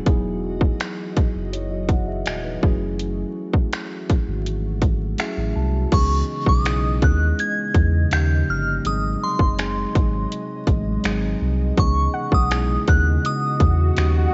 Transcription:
Already playing: F#3 F#4
0.05 E1 E3 F#3 B3 D#4 E4 G#4 D#5, kick, closed hi-hat
0.61 kick
0.80 finger snap, closed hi-hat
1.17 F#1, kick, closed hi-hat
1.35 F#1
1.53 E4 C#5, closed hi-hat
1.71 F#4 D#5
1.89 F#5, kick, closed hi-hat
2.08 G#4 E5
2.26 D#1 F#4 D#5, finger snap, closed hi-hat
2.44 D#4 B4
2.61 F#1 F#3 A3 C#4 E4 G#4, kick
2.99 closed hi-hat
3.54 kick
3.73 finger snap, closed hi-hat
4.10 G#1, kick, closed hi-hat
4.28 G#1
4.46 closed hi-hat
4.82 kick, closed hi-hat
5.18 F#3 A3 C#4 E4 G#4 E5, finger snap, closed hi-hat
5.37 A1
5.56 C2 A5
5.91 C#2 C#3 E3 G#3 B3 C#4 D#4 G#4 D#5 C#6, kick, closed hi-hat, crash
6.46 B1 D#6, kick
6.64 B3 C#4 D#4 E4 G#4, finger snap, closed hi-hat
7.02 D#2 F#6, kick, closed hi-hat
7.39 G#6, closed hi-hat
7.74 E2, kick, closed hi-hat
8.10 D#2 F3 G3 A#3 C#4 D#4 G4 G6, finger snap, closed hi-hat
8.49 G1 F6
8.84 G#1 C3 F#3 G#3 C4 D#4 G#4 D#5 D#6, closed hi-hat
9.24 C6
9.39 F#1, kick
9.57 F#3 G#3 C4 D#4 G#4, finger snap, closed hi-hat
9.95 G#1, kick, closed hi-hat
10.32 closed hi-hat
10.67 A1, kick, closed hi-hat
11.03 G#1 C3 F#3 G#3 B3 D#4 G#4, finger snap, closed hi-hat
11.11 C4
11.41 C2
11.76 C#2 C#3 E3 G#3 B3 C#4 D#4 G#4 C#6, kick, closed hi-hat, swell
12.14 F#5
12.32 B1 D#6, kick
12.50 B3 C#4 D#4 E4 G#4, finger snap, closed hi-hat
12.88 D#2 F#6, kick, closed hi-hat
13.25 D#6, closed hi-hat
13.60 E2, kick, closed hi-hat
13.96 D#2 F3 G3 A#3 C#4 D#4 G4, finger snap, closed hi-hat

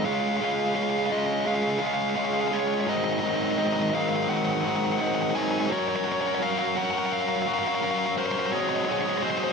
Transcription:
0.04 C#3 G#3 C#4 F4 F5
0.14 F5
0.20 F5
0.29 F5
0.37 C#3 G#3 F5
0.41 C#4 F4 F5
0.51 F5
0.59 F5
0.67 F5
0.74 C#3 G#3 C#4 F4 F5
0.83 F5
0.90 F5
0.99 F5
1.06 C#3 F5
1.10 G#3 C#4 F4 D#5
1.19 D#5
1.26 D#5
1.33 D#5
1.41 D#5
1.45 C#3 G#3 C#4 F4 F5
1.55 F5
1.62 F5
1.70 F5
1.79 C#3 G#3 C#4 F4 F5
1.86 F5
1.94 F5
2.02 F5
2.10 F5
2.15 C#3 G#3 C#4 F4 F5
2.25 F5
2.33 F5
2.41 F5
2.48 C#3 F5
2.52 G#3 C#4 F4 C#5
2.60 C#5
2.67 C#5
2.74 C#5
2.81 C#5
2.86 G#2 D#3 F#3 C4 D#4 D#5
2.97 D#5
3.04 D#5
3.12 D#5
3.19 G#2 D#3 F#3 D#5
3.24 C4 D#4
3.29 D#5
3.36 D#5
3.43 D#5
3.51 D#5
3.57 G#2 D#3 F#3 C4 D#4 D#5
3.67 D#5
3.73 D#5
3.82 D#5
3.90 G#2 D#3 D#5
3.94 F#3 C4 D#4 F5
4.01 F5
4.09 F5
4.16 F5
4.22 F5
4.28 G#2 D#3 F#3 C4 D#4 F#5
4.37 F#5
4.45 F#5
4.52 F#5
4.61 G#2 D#3 F#3 C4 F#5
4.65 D#4 F#5
4.76 F#5
4.85 F#5
4.92 F#5
4.99 G#2 D#3 F#3 C4 D#4 F#5
5.07 F#5
5.15 F#5
5.22 F#5
5.31 G#2 D#3 F#5
5.35 F#3 C4 D#4 C5 G#5
5.43 C5 G#5
5.50 C5 G#5
5.58 C5 G#5
5.65 C5
5.70 F#3 C#4 F#4 A#4 C#5
5.79 C#5
5.88 C#5
5.96 C#5
6.04 C#4 F#4 A#4 C#5
6.08 C#5
6.21 A#4 C#5
6.26 F#4 C#5
6.35 C#5
6.40 F#3 C#4 F#4 A#4 C#5 F5
6.50 F5
6.57 F#4 A#4 C#5 F5
6.66 F5
6.75 C#4 F#4 A#4 C#5 F#5
6.85 F#5
6.91 C#5 F#5
6.95 F#4 A#4 F#5
7.06 F#5
7.13 F5
7.21 F5
7.29 F5
7.36 F5
7.42 C#4 F5
7.47 F#4 A#4 C#5
7.54 F5
7.59 F5
7.63 F#4 A#4 C#5
7.68 F5
7.75 F5
7.81 F#3 C#4 F#4 A#4 C#5 F5
7.91 F5
7.98 F5
8.06 F5
8.16 C#4 F#4 A#4 C5 C#5
8.26 C5
8.31 C5 C#5
8.36 F#4 A#4 C5
8.46 C5
8.51 F#3 C4 F#4 G#4 C#5 D#5
8.60 C#5
8.69 C#5
8.76 C#5
8.85 C4 F#4 C#5
8.89 G#4 C#5 D#5
9.01 C#5 D#5
9.06 F#4 G#4 C#5
9.18 C#5
9.22 F#3 C4 F#4 G#4 C5 D#5
9.30 C5
9.38 G#4 C5 D#5
9.43 F#4 C5

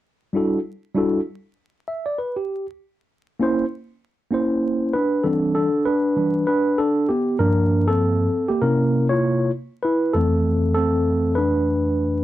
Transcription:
0.33 G3 D4 E4 F#4 A4
0.94 G3 D4 E4 F#4 A4
1.88 E5
2.06 D5
2.18 B4
2.36 G4
3.39 A#3 C#4 E4 C5
4.31 A#3 C#4 E4 C5
4.93 D4 B4
5.24 E3 G3 C4 D4 A4
5.55 D4 A4
5.85 D4 B4
6.16 E3 G3 D4
6.47 D4 B4
6.78 D4 A4
7.09 B3 G4
7.39 G2 F3 A#3 D4 A#4
7.88 C4 A4
8.48 A#3 G4
8.61 C3 A#3 C#4 E4 A#4
9.09 F4 C#5
9.83 E4 B4
10.13 F2 E3 A3 C4 A4
10.74 C4 A4
11.35 D4 B4

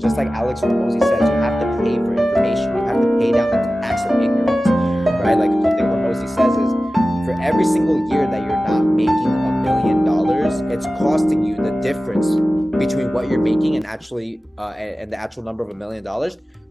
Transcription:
0.03 D2
0.62 G3 A#3 F4 D#5
1.01 C#5
1.20 D2 D3 D5
1.61 F4
1.78 G3 A#3 F4 A4
2.17 D5
2.35 C2 E5
2.71 F#4
2.75 G4
2.92 A#3 C4 D4 E4 A#4
3.33 D5
3.52 G1 E5
3.90 F5
4.09 A#3 C4 D4 E4 D5
4.48 C#5
4.65 F2 C5
5.06 D#5
5.23 G3 A3 D#4 F4 G5
5.64 E5
5.79 C2
6.37 A#3 C4 D4 E4 C6
6.94 F2 A5
7.51 F3 G3 A3 D#4 A5
8.11 C2 G5
8.50 G5
8.67 F3 G3 A3 D#4 G5
9.07 A5
9.25 C2 C3
9.66 G5
9.83 F3 G3 A3 D#4
10.25 G5
10.41 C2 D#5
10.84 F5
11.00 F3 G3 A3 D#4
11.58 C2
12.15 F3 G3 A3 D#4
12.73 C2
13.30 F3 G3 A3 D#4

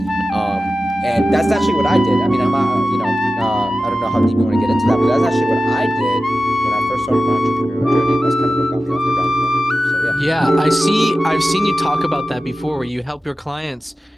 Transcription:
Already playing: E2 F#3 G3 A3 C#4 D4
0.07 A5
0.29 G5
1.17 E2 G3 A3 C#4 D4 G4
1.56 B5
1.89 A2 G3 B3
1.93 C#4 E4 F#4
2.29 C#6
3.04 A5
3.41 B5
3.79 C6
4.13 G2 A3 A#3 C4 D4 F4
4.52 A#5
4.85 A2 B3 C#4
4.90 E4 F#4 A4 C#6
5.26 A5
6.01 B5
6.22 C#6
7.08 A2 B3 C#4 E4 F#4 A4 C#6
7.81 B2 C#4 D4
7.85 E4 F#4 G#4 D6
7.95 A4
8.22 E6
8.90 C#6
8.96 D6
9.70 F#6
10.40 E3 C#4 D4
10.44 F#4 G4 A4 E6
10.81 D6
11.18 C#6
11.55 D6

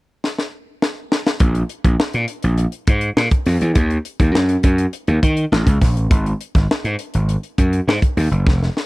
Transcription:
0.24 snare
0.39 snare
0.82 snare
1.12 snare
1.27 snare
1.40 A#1, kick, closed hi-hat
1.55 closed hi-hat
1.69 closed hi-hat
1.84 A#1, kick, closed hi-hat
2.00 snare
2.13 A#2, closed hi-hat
2.28 closed hi-hat
2.42 A#1, closed hi-hat
2.58 closed hi-hat
2.72 closed hi-hat
2.87 G#2, kick, closed hi-hat
3.01 closed hi-hat
3.17 A#2, snare
3.31 kick, closed hi-hat
3.46 F2, snare, open hi-hat
3.61 E2, closed hi-hat
3.75 D#2, kick, closed hi-hat
3.90 closed hi-hat
4.05 closed hi-hat
4.20 D#2, kick, closed hi-hat
4.35 F#2, snare
4.49 closed hi-hat
4.63 F#2, kick, closed hi-hat
4.78 closed hi-hat
4.93 closed hi-hat
5.07 D#2, closed hi-hat
5.23 D#3, kick, closed hi-hat
5.37 closed hi-hat
5.52 A1, snare
5.67 C#2, kick, closed hi-hat
5.81 A#1, kick, snare, open hi-hat
5.96 A1, closed hi-hat
6.11 G#1, kick, closed hi-hat
6.26 closed hi-hat
6.41 closed hi-hat
6.55 G#1, kick, snare, closed hi-hat
6.70 muted slap bass stroke, snare
6.84 G#2, closed hi-hat
6.99 closed hi-hat
7.14 G#1, closed hi-hat
7.29 closed hi-hat
7.43 closed hi-hat
7.58 F#2, kick, closed hi-hat
7.73 closed hi-hat
7.88 G#2, snare
8.02 kick, closed hi-hat
8.17 D#2, snare, open hi-hat
8.31 F#1, closed hi-hat
8.47 F1, kick, snare
8.63 snare
8.77 snare

